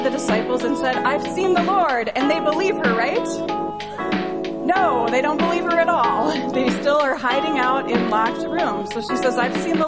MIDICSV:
0, 0, Header, 1, 5, 480
1, 0, Start_track
1, 0, Key_signature, 4, "minor"
1, 0, Tempo, 638298
1, 1660, Time_signature, 4, 2, 24, 8
1, 7394, End_track
2, 0, Start_track
2, 0, Title_t, "Clean electric guitar"
2, 0, Program_c, 0, 27
2, 0, Note_on_c, 0, 68, 109
2, 190, Note_off_c, 0, 68, 0
2, 227, Note_on_c, 0, 66, 78
2, 440, Note_off_c, 0, 66, 0
2, 462, Note_on_c, 0, 64, 77
2, 677, Note_off_c, 0, 64, 0
2, 715, Note_on_c, 0, 68, 78
2, 1066, Note_off_c, 0, 68, 0
2, 1079, Note_on_c, 0, 66, 85
2, 1169, Note_off_c, 0, 66, 0
2, 1663, Note_on_c, 0, 68, 103
2, 2113, Note_off_c, 0, 68, 0
2, 2141, Note_on_c, 0, 66, 74
2, 2357, Note_off_c, 0, 66, 0
2, 2385, Note_on_c, 0, 64, 78
2, 2599, Note_off_c, 0, 64, 0
2, 2624, Note_on_c, 0, 68, 78
2, 2981, Note_off_c, 0, 68, 0
2, 3007, Note_on_c, 0, 66, 81
2, 3553, Note_off_c, 0, 66, 0
2, 3578, Note_on_c, 0, 68, 100
2, 4030, Note_off_c, 0, 68, 0
2, 4050, Note_on_c, 0, 66, 78
2, 4271, Note_off_c, 0, 66, 0
2, 4279, Note_on_c, 0, 64, 79
2, 4504, Note_off_c, 0, 64, 0
2, 4540, Note_on_c, 0, 68, 93
2, 4899, Note_off_c, 0, 68, 0
2, 4915, Note_on_c, 0, 66, 88
2, 5007, Note_off_c, 0, 66, 0
2, 5488, Note_on_c, 0, 68, 117
2, 5945, Note_off_c, 0, 68, 0
2, 5958, Note_on_c, 0, 66, 79
2, 6184, Note_off_c, 0, 66, 0
2, 6230, Note_on_c, 0, 64, 86
2, 6441, Note_off_c, 0, 64, 0
2, 6450, Note_on_c, 0, 68, 76
2, 6814, Note_off_c, 0, 68, 0
2, 6844, Note_on_c, 0, 66, 82
2, 7391, Note_off_c, 0, 66, 0
2, 7394, End_track
3, 0, Start_track
3, 0, Title_t, "Tonewheel organ"
3, 0, Program_c, 1, 16
3, 0, Note_on_c, 1, 52, 94
3, 0, Note_on_c, 1, 56, 90
3, 0, Note_on_c, 1, 59, 83
3, 0, Note_on_c, 1, 61, 92
3, 0, Note_on_c, 1, 64, 102
3, 633, Note_off_c, 1, 52, 0
3, 633, Note_off_c, 1, 56, 0
3, 633, Note_off_c, 1, 59, 0
3, 634, Note_off_c, 1, 61, 0
3, 635, Note_off_c, 1, 64, 0
3, 699, Note_on_c, 1, 52, 90
3, 702, Note_on_c, 1, 56, 74
3, 702, Note_on_c, 1, 59, 80
3, 704, Note_on_c, 1, 61, 84
3, 705, Note_on_c, 1, 64, 97
3, 1372, Note_off_c, 1, 52, 0
3, 1374, Note_off_c, 1, 56, 0
3, 1374, Note_off_c, 1, 59, 0
3, 1375, Note_off_c, 1, 61, 0
3, 1375, Note_off_c, 1, 64, 0
3, 1656, Note_on_c, 1, 52, 97
3, 1658, Note_on_c, 1, 54, 85
3, 1658, Note_on_c, 1, 57, 89
3, 1660, Note_on_c, 1, 61, 83
3, 1663, Note_on_c, 1, 64, 107
3, 2780, Note_off_c, 1, 52, 0
3, 2780, Note_off_c, 1, 54, 0
3, 2781, Note_off_c, 1, 57, 0
3, 2781, Note_off_c, 1, 61, 0
3, 2783, Note_off_c, 1, 64, 0
3, 2993, Note_on_c, 1, 52, 91
3, 2995, Note_on_c, 1, 54, 85
3, 2996, Note_on_c, 1, 57, 80
3, 2997, Note_on_c, 1, 61, 82
3, 2999, Note_on_c, 1, 64, 99
3, 3536, Note_off_c, 1, 52, 0
3, 3537, Note_off_c, 1, 54, 0
3, 3538, Note_off_c, 1, 57, 0
3, 3538, Note_off_c, 1, 61, 0
3, 3539, Note_off_c, 1, 64, 0
3, 3569, Note_on_c, 1, 52, 94
3, 3571, Note_on_c, 1, 56, 91
3, 3572, Note_on_c, 1, 59, 86
3, 3573, Note_on_c, 1, 61, 94
3, 3575, Note_on_c, 1, 64, 109
3, 4472, Note_off_c, 1, 52, 0
3, 4473, Note_off_c, 1, 56, 0
3, 4473, Note_off_c, 1, 59, 0
3, 4474, Note_off_c, 1, 61, 0
3, 4474, Note_off_c, 1, 64, 0
3, 4540, Note_on_c, 1, 52, 90
3, 4542, Note_on_c, 1, 56, 73
3, 4543, Note_on_c, 1, 59, 81
3, 4545, Note_on_c, 1, 61, 82
3, 4546, Note_on_c, 1, 64, 99
3, 5213, Note_off_c, 1, 52, 0
3, 5214, Note_off_c, 1, 56, 0
3, 5214, Note_off_c, 1, 59, 0
3, 5215, Note_off_c, 1, 61, 0
3, 5216, Note_off_c, 1, 64, 0
3, 5497, Note_on_c, 1, 52, 97
3, 5499, Note_on_c, 1, 54, 87
3, 5500, Note_on_c, 1, 57, 92
3, 5502, Note_on_c, 1, 61, 80
3, 5503, Note_on_c, 1, 64, 102
3, 6620, Note_off_c, 1, 52, 0
3, 6621, Note_off_c, 1, 54, 0
3, 6622, Note_off_c, 1, 57, 0
3, 6622, Note_off_c, 1, 61, 0
3, 6623, Note_off_c, 1, 64, 0
3, 6834, Note_on_c, 1, 52, 91
3, 6835, Note_on_c, 1, 54, 84
3, 6836, Note_on_c, 1, 57, 78
3, 6837, Note_on_c, 1, 61, 82
3, 6839, Note_on_c, 1, 64, 99
3, 7377, Note_off_c, 1, 52, 0
3, 7377, Note_off_c, 1, 54, 0
3, 7378, Note_off_c, 1, 57, 0
3, 7378, Note_off_c, 1, 61, 0
3, 7379, Note_off_c, 1, 64, 0
3, 7394, End_track
4, 0, Start_track
4, 0, Title_t, "Sub bass"
4, 0, Program_c, 2, 38
4, 605, Note_on_c, 2, 35, 80
4, 1153, Note_off_c, 2, 35, 0
4, 1666, Note_on_c, 2, 30, 109
4, 1883, Note_off_c, 2, 30, 0
4, 2528, Note_on_c, 2, 32, 92
4, 3075, Note_off_c, 2, 32, 0
4, 3586, Note_on_c, 2, 37, 112
4, 3803, Note_off_c, 2, 37, 0
4, 4447, Note_on_c, 2, 35, 81
4, 4994, Note_off_c, 2, 35, 0
4, 5505, Note_on_c, 2, 30, 104
4, 5722, Note_off_c, 2, 30, 0
4, 6369, Note_on_c, 2, 32, 93
4, 6915, Note_off_c, 2, 32, 0
4, 7394, End_track
5, 0, Start_track
5, 0, Title_t, "Drums"
5, 215, Note_on_c, 9, 40, 84
5, 216, Note_on_c, 9, 42, 82
5, 221, Note_on_c, 9, 38, 105
5, 290, Note_off_c, 9, 40, 0
5, 291, Note_off_c, 9, 42, 0
5, 296, Note_off_c, 9, 38, 0
5, 451, Note_on_c, 9, 42, 73
5, 526, Note_off_c, 9, 42, 0
5, 699, Note_on_c, 9, 42, 91
5, 774, Note_off_c, 9, 42, 0
5, 939, Note_on_c, 9, 42, 77
5, 1014, Note_off_c, 9, 42, 0
5, 1178, Note_on_c, 9, 42, 80
5, 1180, Note_on_c, 9, 40, 95
5, 1187, Note_on_c, 9, 38, 117
5, 1253, Note_off_c, 9, 42, 0
5, 1256, Note_off_c, 9, 40, 0
5, 1262, Note_off_c, 9, 38, 0
5, 1422, Note_on_c, 9, 42, 84
5, 1497, Note_off_c, 9, 42, 0
5, 1658, Note_on_c, 9, 42, 85
5, 1733, Note_off_c, 9, 42, 0
5, 1897, Note_on_c, 9, 42, 66
5, 1972, Note_off_c, 9, 42, 0
5, 2137, Note_on_c, 9, 40, 85
5, 2138, Note_on_c, 9, 42, 83
5, 2143, Note_on_c, 9, 38, 106
5, 2212, Note_off_c, 9, 40, 0
5, 2213, Note_off_c, 9, 42, 0
5, 2218, Note_off_c, 9, 38, 0
5, 2370, Note_on_c, 9, 42, 73
5, 2446, Note_off_c, 9, 42, 0
5, 2619, Note_on_c, 9, 42, 96
5, 2695, Note_off_c, 9, 42, 0
5, 2859, Note_on_c, 9, 42, 76
5, 2934, Note_off_c, 9, 42, 0
5, 3097, Note_on_c, 9, 42, 85
5, 3100, Note_on_c, 9, 40, 96
5, 3107, Note_on_c, 9, 38, 120
5, 3173, Note_off_c, 9, 42, 0
5, 3175, Note_off_c, 9, 40, 0
5, 3182, Note_off_c, 9, 38, 0
5, 3342, Note_on_c, 9, 42, 88
5, 3417, Note_off_c, 9, 42, 0
5, 3578, Note_on_c, 9, 42, 85
5, 3654, Note_off_c, 9, 42, 0
5, 3816, Note_on_c, 9, 42, 67
5, 3891, Note_off_c, 9, 42, 0
5, 4055, Note_on_c, 9, 40, 86
5, 4056, Note_on_c, 9, 42, 86
5, 4061, Note_on_c, 9, 38, 107
5, 4130, Note_off_c, 9, 40, 0
5, 4132, Note_off_c, 9, 42, 0
5, 4137, Note_off_c, 9, 38, 0
5, 4291, Note_on_c, 9, 42, 77
5, 4366, Note_off_c, 9, 42, 0
5, 4540, Note_on_c, 9, 42, 94
5, 4615, Note_off_c, 9, 42, 0
5, 4780, Note_on_c, 9, 42, 78
5, 4855, Note_off_c, 9, 42, 0
5, 5017, Note_on_c, 9, 42, 85
5, 5020, Note_on_c, 9, 40, 95
5, 5026, Note_on_c, 9, 38, 118
5, 5092, Note_off_c, 9, 42, 0
5, 5095, Note_off_c, 9, 40, 0
5, 5101, Note_off_c, 9, 38, 0
5, 5261, Note_on_c, 9, 42, 85
5, 5336, Note_off_c, 9, 42, 0
5, 5497, Note_on_c, 9, 42, 84
5, 5572, Note_off_c, 9, 42, 0
5, 5736, Note_on_c, 9, 42, 66
5, 5811, Note_off_c, 9, 42, 0
5, 5976, Note_on_c, 9, 40, 84
5, 5977, Note_on_c, 9, 42, 83
5, 5982, Note_on_c, 9, 38, 106
5, 6051, Note_off_c, 9, 40, 0
5, 6052, Note_off_c, 9, 42, 0
5, 6057, Note_off_c, 9, 38, 0
5, 6210, Note_on_c, 9, 42, 79
5, 6285, Note_off_c, 9, 42, 0
5, 6460, Note_on_c, 9, 42, 93
5, 6535, Note_off_c, 9, 42, 0
5, 6699, Note_on_c, 9, 42, 77
5, 6774, Note_off_c, 9, 42, 0
5, 6938, Note_on_c, 9, 42, 85
5, 7013, Note_off_c, 9, 42, 0
5, 7086, Note_on_c, 9, 38, 59
5, 7161, Note_off_c, 9, 38, 0
5, 7181, Note_on_c, 9, 42, 84
5, 7183, Note_on_c, 9, 38, 86
5, 7256, Note_off_c, 9, 42, 0
5, 7259, Note_off_c, 9, 38, 0
5, 7326, Note_on_c, 9, 38, 88
5, 7394, Note_off_c, 9, 38, 0
5, 7394, End_track
0, 0, End_of_file